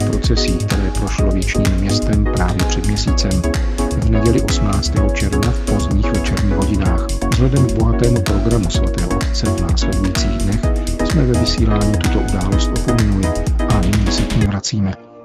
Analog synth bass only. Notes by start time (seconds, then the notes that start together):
0.00 G#2
0.13 G#1
0.47 G#1
0.60 G#2
0.95 G#1
1.07 G#1
1.42 G#1
1.54 G#1
1.89 G#2
2.02 G#1
2.37 G#1
2.49 G#2
2.84 G#1
2.96 G#1
3.31 C#2
3.43 C#2
3.78 G#1
3.91 C#2
4.26 C#2
4.38 G#1
4.73 C#2
4.85 C#2
5.20 C#2
5.32 C#2
5.67 G#1
5.80 C#2
6.14 G#1
6.27 C#2
6.62 C#2
6.74 C#2
7.09 F#1
7.21 F#1
7.56 F#2
7.69 F#1
8.04 F#1
8.16 F#2
8.51 F#1
8.63 F#1
8.98 F#1
9.10 F#1
9.45 F#2
9.58 F#1
9.93 F#1
10.05 F#2
10.40 F#1
10.52 F#1
10.87 E1
10.99 E1
11.34 E2
11.47 E1
11.81 E1
11.94 E2
12.28 E1
12.41 E1
12.76 E1
12.88 E1
13.23 E2
13.35 E1
13.70 E1
13.83 B1
14.17 E1
14.30 E1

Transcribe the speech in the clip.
procesí, které prošlo věčným městem právě před měsícem, v neděli 18. června v pozdních večerních hodinách. Vzhledem k bohatému programu svatého otce v následujících dnech jsme ve vysílání tuto událost opominuli a nyní se k ní vracíme.